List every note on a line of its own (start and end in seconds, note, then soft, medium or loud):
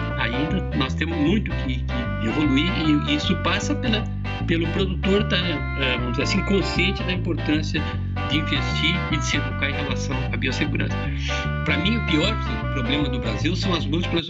0.00 0.11 A1 medium
0.10 0.44 B1 medium
0.10 0.32 D4 medium
0.32 0.46 A3 medium
0.32 0.70 B3 medium
0.32 0.46 D4 medium
0.32 0.47 F4 medium
0.50 0.69 C2 loud
0.72 0.86 D2 medium
0.72 0.85 G3 medium
0.72 0.85 C4 medium
0.72 0.86 E4 medium
0.88 1.22 E2 medium
1.11 1.24 G3 medium
1.11 1.25 C4 medium
1.11 1.25 E4 medium
1.27 1.47 C2 medium
1.50 1.64 B1 medium
1.50 1.63 G3 medium
1.50 1.64 C4 medium
1.50 1.64 E4 medium
1.67 2.00 C2 medium
1.89 2.02 G3 medium
1.89 2.03 C4 medium
1.89 2.32 D4 medium
1.89 2.03 E4 medium
2.05 2.25 G1 loud
2.28 2.43 A1 medium
2.28 2.41 B3 medium
2.28 2.42 D4 medium
2.28 2.83 F4 loud
2.28 2.42 G4 medium
2.45 2.78 B1 medium
2.67 2.80 B3 medium
2.67 2.81 D4 medium
2.67 2.81 G4 medium
2.84 3.17 D2 medium
2.84 3.09 E4 loud
3.06 3.20 B3 medium
3.06 3.23 D4 medium
3.06 3.20 D4 medium
3.06 3.21 G4 medium
3.23 3.57 F#1 medium
3.23 3.49 D4 medium
3.45 3.59 B3 medium
3.45 3.86 B3 medium
3.45 3.60 D4 medium
3.45 3.60 G4 loud
3.62 3.82 G1 loud
3.85 3.99 B1 medium
3.85 3.98 B3 medium
3.85 3.98 D4 medium
3.85 3.99 G4 medium
4.01 4.35 G1 medium
4.25 4.38 B3 medium
4.25 4.38 D4 medium
4.25 4.38 G4 medium
4.40 4.60 A1 loud
4.63 4.78 G1 medium
4.63 4.77 B3 medium
4.63 4.77 D4 medium
4.63 4.78 G4 medium
4.80 5.13 C#2 medium
5.03 5.16 B3 medium
5.03 5.44 D4 medium
5.03 5.16 D4 medium
5.03 5.17 G4 loud
5.19 5.39 D2 loud
5.42 5.56 A1 medium
5.42 5.55 A3 medium
5.42 5.55 D4 medium
5.42 6.00 F4 loud
5.42 5.56 F4 loud
5.59 5.92 C2 medium
5.81 5.94 A3 medium
5.81 5.95 D4 medium
5.81 5.95 F4 medium
5.98 6.17 B1 loud
5.98 6.23 E4 medium
6.20 6.37 A1 medium
6.20 6.33 A3 medium
6.20 6.34 D4 medium
6.20 6.36 F4 medium
6.20 6.34 F4 medium
6.37 6.70 B1 medium
6.37 6.63 F4 medium
6.59 6.72 A3 medium
6.59 6.73 D4 loud
6.59 6.73 F4 medium
6.59 7.00 G4 medium
6.76 6.95 C2 loud
6.99 7.13 B1 medium
6.99 7.12 G3 medium
6.99 7.12 C4 medium
6.99 7.12 E4 medium
7.15 7.48 A1 medium
7.38 7.51 G3 medium
7.38 7.51 C4 medium
7.38 7.52 E4 medium
7.54 7.74 G1 loud
7.76 7.91 F1 medium
7.76 7.90 B3 medium
7.76 7.90 D4 medium
7.76 7.91 G4 medium
7.93 8.26 F#1 medium
8.16 8.29 B3 medium
8.16 8.58 D4 medium
8.16 8.30 D4 medium
8.16 8.30 G4 medium
8.32 8.52 G1 medium
8.55 8.69 B1 medium
8.55 8.68 B3 medium
8.55 8.68 D4 medium
8.55 9.11 F4 loud
8.55 8.69 G4 medium
8.71 9.05 D2 medium
8.94 9.07 B3 medium
8.94 9.07 D4 medium
8.94 9.08 G4 loud
9.10 9.30 B1 medium
9.10 9.32 E4 loud
9.32 9.47 A1 medium
9.32 9.46 B3 medium
9.32 9.46 D4 medium
9.32 9.49 D4 medium
9.32 9.47 G4 medium
9.50 9.83 F#1 medium
9.50 9.71 D4 medium
9.72 9.85 B3 medium
9.72 10.10 B3 medium
9.72 9.86 D4 medium
9.72 9.86 G4 medium
9.89 10.08 G1 loud
10.11 10.25 B1 medium
10.11 10.24 B3 medium
10.11 10.25 D4 medium
10.11 10.25 G4 medium
10.28 10.61 G1 medium
10.50 10.63 B3 medium
10.50 10.64 D4 medium
10.50 10.64 G4 medium
10.67 10.86 A1 loud
10.89 11.03 G1 medium
10.89 11.02 B3 medium
10.89 11.03 D4 medium
10.89 11.03 G4 medium
11.06 11.39 C#2 medium
11.28 11.42 B3 medium
11.28 11.42 D4 medium
11.28 11.70 D4 loud
11.28 11.43 G4 medium
11.45 11.64 D2 loud
11.68 11.81 F2 medium
11.68 11.81 A3 medium
11.68 11.81 D4 medium
11.68 12.25 F4 loud
11.68 11.82 F4 medium
11.84 12.17 D2 medium
12.07 12.20 A3 medium
12.07 12.20 D4 medium
12.07 12.21 F4 medium
12.23 12.56 C2 loud
12.23 12.49 E4 loud
12.46 12.59 A3 medium
12.46 12.59 D4 medium
12.46 12.63 D4 medium
12.46 12.60 F4 medium
12.62 12.95 B1 medium
12.62 12.87 D4 medium
12.84 12.98 A3 medium
12.84 13.25 B3 medium
12.84 12.98 D4 medium
12.84 12.99 F4 medium
13.01 13.21 C2 loud
13.24 13.38 B1 medium
13.24 13.37 G3 medium
13.24 13.37 C4 medium
13.24 13.38 E4 medium
13.40 13.73 A1 medium
13.63 13.76 G3 medium
13.63 13.76 C4 medium
13.63 13.77 E4 medium
13.79 14.12 G1 medium
14.03 14.15 G3 medium
14.03 14.16 C4 medium
14.03 14.16 E4 medium